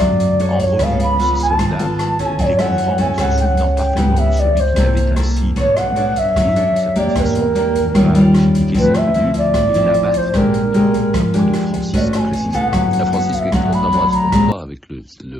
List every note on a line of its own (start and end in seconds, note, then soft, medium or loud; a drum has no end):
0.00 0.75 F#2 medium
0.00 0.77 F#3 soft
0.00 0.37 D4 medium
0.00 0.37 A4 medium
0.00 0.65 D5 medium
0.20 closed hi-hat soft
0.40 0.65 D4 soft
0.40 0.66 A4 soft
0.40 0.66 C#5 medium
0.40 closed hi-hat soft
0.59 0.85 C#5 medium
0.59 kick soft
0.59 closed hi-hat soft
0.79 1.55 C#2 medium
0.79 1.57 C#3 soft
0.79 1.16 B3 medium
0.79 1.16 F4 soft
0.79 1.16 A4 medium
0.79 kick medium
0.79 cross-stick soft
0.79 closed hi-hat medium
0.83 1.01 F5 medium
1.00 1.38 B5 loud
1.00 closed hi-hat soft
1.19 1.76 B3 medium
1.19 1.76 F4 soft
1.19 1.76 A4 medium
1.19 closed hi-hat soft
1.39 1.54 G#5 medium
1.39 kick soft
1.39 closed hi-hat soft
1.54 2.21 A5 medium
1.59 2.34 G#1 medium
1.59 kick medium
1.59 cross-stick medium
1.59 closed hi-hat medium
1.79 2.16 B3 soft
1.79 2.16 F4 medium
1.79 2.16 A4 medium
1.79 closed hi-hat soft
1.99 cross-stick medium
1.99 closed hi-hat soft
2.19 2.58 C#4 medium
2.19 2.58 E4 medium
2.19 2.59 A4 medium
2.19 2.27 A5 medium
2.19 kick soft
2.19 closed hi-hat soft
2.26 2.43 G#5 medium
2.39 3.14 F#2 medium
2.39 3.16 F#3 medium
2.39 2.47 D5 medium
2.39 kick medium
2.39 closed hi-hat medium
2.46 2.63 C#5 medium
2.59 2.95 C#4 medium
2.59 2.95 E4 medium
2.59 2.96 A4 medium
2.59 3.03 F#5 medium
2.59 cross-stick medium
2.59 closed hi-hat soft
2.78 closed hi-hat soft
2.98 3.15 C#4 medium
2.98 3.15 E4 medium
2.98 3.15 A4 medium
2.98 3.23 G#5 medium
2.98 kick soft
2.98 closed hi-hat soft
3.18 3.93 C#2 medium
3.18 3.96 C#3 soft
3.18 3.94 C#4 soft
3.18 3.94 E4 soft
3.18 3.95 A4 medium
3.18 3.40 F#5 medium
3.18 kick medium
3.18 cross-stick medium
3.18 closed hi-hat medium
3.37 3.46 G5 medium
3.37 closed hi-hat soft
3.45 3.81 F#5 medium
3.57 closed hi-hat soft
3.77 4.21 G5 medium
3.77 kick soft
3.77 closed hi-hat soft
3.97 4.73 C#2 medium
3.97 4.75 C#3 soft
3.97 4.51 B3 medium
3.97 4.51 E4 soft
3.97 4.51 G4 medium
3.97 kick soft
3.97 cross-stick soft
3.97 closed hi-hat soft
4.16 4.41 E5 medium
4.16 closed hi-hat soft
4.37 4.62 D5 medium
4.37 closed hi-hat soft
4.57 5.11 C5 medium
4.57 kick soft
4.57 closed hi-hat soft
4.76 5.52 C2 medium
4.76 5.55 C3 soft
4.76 5.14 A#3 medium
4.76 5.14 E4 soft
4.76 5.14 A4 medium
4.76 kick medium
4.76 cross-stick medium
4.76 closed hi-hat medium
4.97 closed hi-hat soft
5.16 5.55 A#3 soft
5.16 5.55 E4 soft
5.16 5.55 A4 soft
5.16 cross-stick medium
5.16 closed hi-hat soft
5.36 kick soft
5.36 closed hi-hat soft
5.56 6.32 B1 medium
5.56 6.34 B3 soft
5.56 5.82 D4 medium
5.56 5.82 A4 soft
5.56 5.82 C#5 medium
5.56 5.80 C#5 medium
5.56 kick soft
5.56 closed hi-hat soft
5.77 6.20 F#5 loud
5.77 cross-stick soft
5.77 closed hi-hat soft
5.96 6.53 D4 medium
5.96 6.53 A4 medium
5.96 6.53 C#5 medium
5.96 closed hi-hat soft
6.16 7.00 E5 loud
6.16 kick soft
6.16 closed hi-hat soft
6.36 7.12 F#2 medium
6.36 7.14 F#3 soft
6.36 kick medium
6.36 cross-stick medium
6.36 closed hi-hat medium
6.56 6.93 D4 medium
6.56 6.93 A4 medium
6.56 6.93 C#5 medium
6.56 closed hi-hat soft
6.76 closed hi-hat soft
6.96 7.52 A#3 medium
6.96 7.52 D4 medium
6.96 7.52 G4 medium
6.96 7.17 D5 medium
6.96 kick soft
6.96 closed hi-hat soft
7.15 7.91 E2 medium
7.15 7.93 E3 medium
7.15 7.23 B4 medium
7.15 kick medium
7.15 cross-stick medium
7.15 closed hi-hat medium
7.22 8.33 A#4 medium
7.35 closed hi-hat soft
7.55 7.82 A#3 medium
7.55 7.82 D4 medium
7.55 7.83 G4 medium
7.55 closed hi-hat soft
7.75 kick soft
7.75 closed hi-hat soft
7.94 8.71 D#2 medium
7.94 8.72 D#3 soft
7.94 8.07 G3 medium
7.94 8.07 C#4 soft
7.94 8.07 F4 medium
7.94 kick medium
7.94 cross-stick medium
7.94 closed hi-hat medium
8.15 8.72 G3 medium
8.15 8.72 C#4 medium
8.15 8.72 F4 medium
8.15 closed hi-hat soft
8.34 cross-stick medium
8.34 closed hi-hat soft
8.55 kick soft
8.55 closed hi-hat soft
8.74 9.50 D2 medium
8.74 9.53 D3 soft
8.74 9.12 F3 medium
8.74 9.12 C4 medium
8.74 9.12 E4 medium
8.74 kick soft
8.74 closed hi-hat medium
8.79 9.00 B4 medium
8.94 cross-stick medium
8.94 closed hi-hat soft
8.99 9.36 E5 loud
9.14 9.54 F3 soft
9.14 9.55 C4 soft
9.14 9.55 E4 medium
9.14 closed hi-hat soft
9.34 10.19 D5 loud
9.34 kick soft
9.34 closed hi-hat soft
9.54 10.30 A1 medium
9.54 10.32 A2 medium
9.54 kick medium
9.54 cross-stick medium
9.54 closed hi-hat medium
9.74 10.31 F3 medium
9.74 10.31 C4 medium
9.74 10.31 E4 medium
9.74 closed hi-hat soft
9.94 closed hi-hat soft
10.14 10.39 C5 medium
10.14 kick soft
10.14 closed hi-hat soft
10.34 11.09 A#1 medium
10.34 11.12 A#2 soft
10.34 10.60 G#3 soft
10.34 10.60 D4 medium
10.34 10.60 G4 medium
10.34 11.55 A#4 medium
10.34 kick medium
10.34 cross-stick medium
10.34 closed hi-hat soft
10.54 closed hi-hat soft
10.74 11.13 G#3 medium
10.74 11.14 D4 soft
10.74 11.14 G4 medium
10.74 closed hi-hat soft
10.94 kick soft
10.94 closed hi-hat soft
11.13 11.89 F2 medium
11.13 11.91 F3 soft
11.13 kick medium
11.13 cross-stick medium
11.13 closed hi-hat medium
11.33 11.90 G#3 medium
11.33 11.90 D4 medium
11.33 11.90 G4 medium
11.33 closed hi-hat soft
11.54 cross-stick medium
11.54 closed hi-hat soft
11.73 kick soft
11.73 closed hi-hat soft
11.93 12.69 A1 medium
11.93 12.71 A3 soft
11.93 12.33 C#4 medium
11.93 12.33 F#4 medium
11.93 12.33 B4 medium
11.93 12.02 D#5 medium
11.93 kick soft
11.93 closed hi-hat medium
12.01 12.17 D5 medium
12.13 12.21 A5 medium
12.13 cross-stick medium
12.13 closed hi-hat soft
12.20 12.57 G#5 medium
12.33 closed hi-hat soft
12.53 13.10 B3 medium
12.53 13.10 E4 medium
12.53 13.10 A4 medium
12.53 13.36 F#5 medium
12.53 kick soft
12.53 closed hi-hat soft
12.73 13.48 F#1 medium
12.73 13.50 F#3 medium
12.73 kick medium
12.73 cross-stick medium
12.73 closed hi-hat medium
12.93 closed hi-hat soft
13.13 13.49 B3 soft
13.13 13.50 E4 soft
13.13 13.50 A4 soft
13.13 closed hi-hat soft
13.32 13.40 F5 medium
13.32 kick soft
13.32 closed hi-hat soft
13.39 13.56 E5 medium
13.52 14.28 B1 medium
13.52 14.30 B2 soft
13.52 13.89 F#3 soft
13.52 13.89 A3 soft
13.52 13.90 D4 medium
13.52 13.76 F#5 medium
13.52 kick medium
13.52 cross-stick medium
13.52 closed hi-hat soft
13.72 14.13 B5 medium
13.72 closed hi-hat soft
13.92 14.30 F#3 medium
13.92 14.31 A3 soft
13.92 14.31 D4 medium
13.92 closed hi-hat soft
14.12 14.52 A#5 loud
14.12 kick soft
14.12 closed hi-hat soft
14.32 14.52 A#1 medium
14.32 14.52 A#2 medium
14.32 14.49 G#3 soft
14.32 14.49 C4 soft
14.32 14.49 D4 medium
14.32 kick medium
14.32 cross-stick medium
14.32 closed hi-hat medium